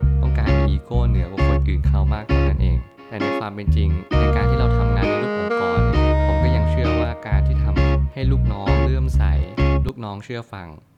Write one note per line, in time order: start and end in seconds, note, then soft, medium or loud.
0.02 0.45 C#2 medium
0.46 0.74 C#2 medium
0.46 0.64 C#4 medium
0.46 0.64 F4 medium
0.46 0.64 G#4 medium
0.46 0.65 C#5 medium
0.94 1.19 B1 medium
1.38 1.82 C#2 medium
1.38 1.55 C#4 medium
1.38 1.55 F4 medium
1.38 1.55 G#4 medium
1.38 1.56 C#5 medium
1.85 2.10 C#2 medium
2.29 2.56 C#2 medium
2.29 2.46 C#4 medium
2.29 2.46 F4 medium
2.29 2.47 G#4 medium
2.29 2.47 C#5 medium
2.58 2.75 B1 medium
3.20 3.37 C#4 medium
3.20 3.37 F4 medium
3.20 3.38 G#4 medium
3.20 3.38 C#5 medium
3.67 3.93 D#2 loud
4.11 4.38 C#2 medium
4.11 4.94 A#3 medium
4.11 4.28 D#4 medium
4.11 4.29 F#4 medium
4.11 4.29 A#4 medium
4.11 4.29 D#5 medium
4.41 4.57 B1 medium
4.59 5.01 A#1 medium
4.99 5.06 A#3 medium
4.99 5.19 D#4 medium
5.03 5.49 G#3 medium
5.03 5.20 F#4 medium
5.03 5.20 A#4 medium
5.03 5.20 D#5 medium
5.50 5.91 A#3 loud
5.77 5.93 A#1 medium
5.93 6.37 C#2 medium
5.93 6.10 D#4 medium
5.93 6.82 D#4 loud
5.93 6.10 F#4 medium
5.93 6.11 A#4 medium
5.93 6.11 D#5 medium
6.41 7.09 D#2 medium
6.85 7.02 D#4 medium
6.85 7.02 F#4 medium
6.85 7.02 A#4 medium
6.85 7.02 D#5 medium
7.32 7.74 C#2 medium
7.76 8.03 C#2 loud
7.76 7.93 C#4 medium
7.76 7.93 F4 medium
7.76 7.93 G#4 medium
7.76 7.94 C#5 medium
8.23 8.48 B1 medium
8.66 9.11 C#2 medium
8.66 8.84 C#4 medium
8.66 8.84 F4 medium
8.66 8.84 G#4 loud
8.66 8.84 C#5 medium
9.14 9.39 C#2 medium
9.58 9.85 C#2 medium
9.58 9.75 C#4 medium
9.58 9.75 F4 medium
9.58 9.75 G#4 medium
9.58 9.76 C#5 medium